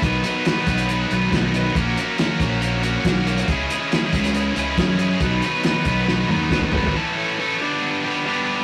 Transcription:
<<
  \new Staff \with { instrumentName = "Distorted electric guitar" } { \time 4/4 \key b \mixolydian \tempo 4 = 139 <b, dis fis b dis' b'>8 <b, dis fis b dis' b'>8 <b, dis fis b dis' b'>8 <b, dis fis b dis' b'>8 <b, dis fis b dis' b'>8 <b, dis fis b dis' b'>8 <b, dis fis b dis' b'>8 <b, dis fis b dis' b'>8 | <ais cis' fis' ais'>8 <ais cis' fis' ais'>8 <ais cis' fis' ais'>8 <ais cis' fis' ais'>8 <ais cis' fis' ais'>8 <ais cis' fis' ais'>8 <ais cis' fis' ais'>8 <ais cis' fis' ais'>8 | <cis gis cis' e' gis'>8 <cis gis cis' e' gis'>8 <cis gis cis' e' gis'>8 <cis gis cis' e' gis'>8 <cis gis cis' e' gis'>8 <cis gis cis' e' gis'>8 <cis gis cis' e' gis'>8 <cis gis cis' e' gis'>8 | <b, dis fis b dis' b'>8 <b, dis fis b dis' b'>8 <b, dis fis b dis' b'>8 <b, dis fis b dis' b'>8 <b, dis fis b dis' b'>8 <b, dis fis b dis' b'>8 <b, dis fis b dis' b'>8 <b, dis fis b dis' b'>8 |
<a, e a cis' a'>8 <a cis' a'>8 <a, e a cis' a'>8 <g, d g b d' g'>4 <g b d' g'>8 <g b d' g'>4 | }
  \new Staff \with { instrumentName = "Fingered electric bass" } { \clef bass \time 4/4 \key b \mixolydian b,,8 r4 b,,4 b,,8 b,,4 | ais,,8 r4 ais,,4. b,,4 | cis,8 r4 cis,4 cis,8 fis,4 | b,,8 r4 b,,4 dis,8 fis,,8 gis,,8 |
r1 | }
  \new DrumStaff \with { instrumentName = "Drums" } \drummode { \time 4/4 <hh bd>8 hh8 <hh sn>8 <hh bd>16 hh16 hh8 hh8 <hh bd sn>8 hh8 | <hh bd>8 hh8 <hh sn>8 <hh bd>8 hh8 hh8 <hh bd sn>8 hh16 hh16 | <hh bd>8 hh8 <hh sn>8 <hh bd>16 <hh sn>16 hh8 hh8 <hh bd sn>8 hh8 | <hh bd>8 hh8 <hh sn>8 <hh bd>8 sn8 toml8 <bd sn>16 bd16 tomfh16 tomfh16 |
r4 r4 r4 r4 | }
>>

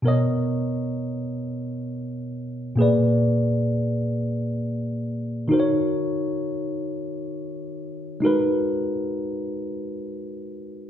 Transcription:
\new Staff \with { instrumentName = "Tine electric piano" } { \time 6/8 \key b \major \tempo 4. = 44 <b, b ais' cis'' dis''>2. | <ais, ais gis' b' d''>2. | <dis dis' fis' ais' bis' cis''>2. | <gis dis' fis' ais' b'>2. | }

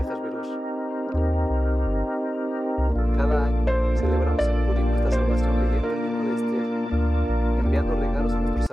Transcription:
<<
  \new Staff \with { instrumentName = "String machine" } { \time 4/4 \key bes \major \tempo 4 = 83 r1 | <bes a'' d'''>1~ | <bes a'' d'''>1 | }
  \new Staff \with { instrumentName = "Felt piano" } { \time 4/4 \key bes \major r1 | r8 a'8 c''4 d''4 c''4 | bes'2 r2 | }
  \new Staff \with { instrumentName = "Tonewheel organ" } { \time 4/4 \key bes \major <c' ees' g' bes'>4. <c' ees' g' bes'>2~ <c' ees' g' bes'>8 | <bes d' f' a'>4. <bes d' f' a'>4 <bes d' f' g'>8. <bes d' f' a'>8. | <bes d' f' bes'>4. <bes d' f' bes'>4 <bes d' f' g'>8. <bes d' f' a'>8. | }
  \new Staff \with { instrumentName = "Sub bass" } { \clef bass \time 4/4 \key bes \major r4. ees,8 c,8 g,,16 r4 c,16 | bes,,4. d,8 bes,,2 | r4. d,8 bes,,8 d,16 f,,4 bes,,16 | }
>>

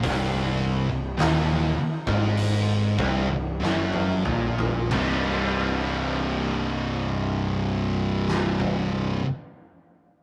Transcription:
<<
  \new Staff \with { instrumentName = "Overdriven electric guitar" } { \clef bass \time 4/4 \key c \minor \tempo 4 = 45 c,8. c,16 ees,8 r16 aes,8. c,16 c,16 fis,8 bes,8 | <c, g, c g ees'>1 | }
  \new Staff \with { instrumentName = "Distorted electric guitar" } { \clef bass \time 4/4 \key c \minor c,8. c,16 ees,8 r16 aes,8. c,16 c,16 fis,8 bes,8 | <c, g, c>1 | }
  \new Staff \with { instrumentName = "Distorted electric guitar" } { \clef bass \time 4/4 \key c \minor c,8. c,16 ees,8 r16 aes,8. c,16 c,16 fis,8 bes,8 | <c, g, c>1 | }
  \new Staff \with { instrumentName = "Picked electric bass" } { \clef bass \time 4/4 \key c \minor c,,8. c,,16 ees,,8 r16 aes,,8. c,,16 c,,16 fis,,8 bes,,8 | c,,1 | }
  \new DrumStaff \with { instrumentName = "Drums" } \drummode { \time 4/4 <hho bd>4 <hho sn>8. bd16 hho8 bd8 sn16 tommh16 toml16 tomfh16 | <cymc bd>4 r4 r8 sn16 bd16 r4 | }
>>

